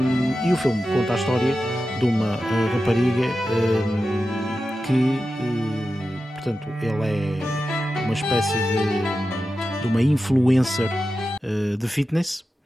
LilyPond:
<<
  \new Staff \with { instrumentName = "Violin" } { \time 6/8 \key e \dorian \tempo 4. = 74 e''8 fis''8 e''8 cis''4. | d''8 e''8 d''8 cis''4. | b'4. cis''4. | d''4. d''8 e''8 fis''8 |
r4. d''8 e''8 fis''8 | g''8 a''8 g''16 fis''16 e''8 d''8 e''16 d''16 | r4. e''8 fis''8 g''8 | }
  \new Staff \with { instrumentName = "Violin" } { \time 6/8 \key e \dorian e''4. fis''4.~ | fis''4. g''4. | e''4. g''4. | fis''2~ fis''8 r8 |
r4. d'8 e'8 fis'8 | g'8 a'8 g'16 fis'16 e'8 d'8 e'16 d'16 | r4. e'8 fis'8 g'8 | }
  \new Staff \with { instrumentName = "Viola" } { \time 6/8 \key e \dorian r4. fis'8 g'8 a'8 | r4. e'8 fis'8 g'8 | b'8 a'8 g'8 fis'8 e'8 cis'16 e'16 | d'4. r4. |
r4. d'8 e'8 fis'8 | g'8 a'8 g'16 fis'16 e'8 d'8 e'16 d'16 | r4. e'8 fis'8 g'8 | }
  \new Staff \with { instrumentName = "Cello" } { \clef bass \time 6/8 \key e \dorian cis,8 d,8 e,8 fis,8 g,8 a,8 | b,8 g,8 fis,8 e,8 g,8 fis,8 | g,4. a,4. | d2~ d8 r8 |
d4. d4. | g,4. g,4. | g,4. g,4. | }
>>